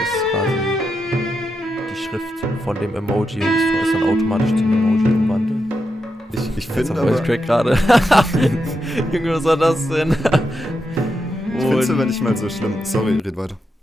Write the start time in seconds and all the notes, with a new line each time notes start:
Already playing: A#4
0.14 A4
0.46 G4, darbuka dum, frame drum
0.79 F4, darbuka tek, frame drum
1.12 darbuka dum, frame drum
1.62 E4
1.77 darbuka tek, frame drum
2.43 darbuka dum, frame drum
2.76 darbuka tek, frame drum
3.08 frame drum, darbuka dum
3.41 E4
3.74 darbuka tek, frame drum
4.07 A3
4.39 darbuka dum, frame drum
4.72 darbuka tek, frame drum
5.05 frame drum, darbuka dum
5.71 darbuka tek, frame drum
5.87 darbuka ka
6.03 darbuka tek
6.20 darbuka ka
6.37 frame drum
6.69 E3, frame drum
7.03 frame drum
7.67 G3, frame drum
7.99 F3
8.33 E3, frame drum
8.65 D3, frame drum
8.99 E3, frame drum
9.32 D3
9.40 C#3
9.45 D3
9.65 C#3, frame drum
9.98 D3
10.32 frame drum
10.64 E3, frame drum
10.81 E3
10.97 F3, frame drum
11.31 G3
11.48 A#3
11.63 A3, frame drum
12.28 G3, frame drum
12.62 frame drum
12.94 A3, frame drum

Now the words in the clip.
Das ist quasi die Schrift von dem Emoji und das tut es dann automatisch zum Emoji umwandeln. Ich, ich finde aber, Voice Crack gerade. Junge, was war das denn? ich finde es aber nicht mal so schlimm. Sorry, red weiter.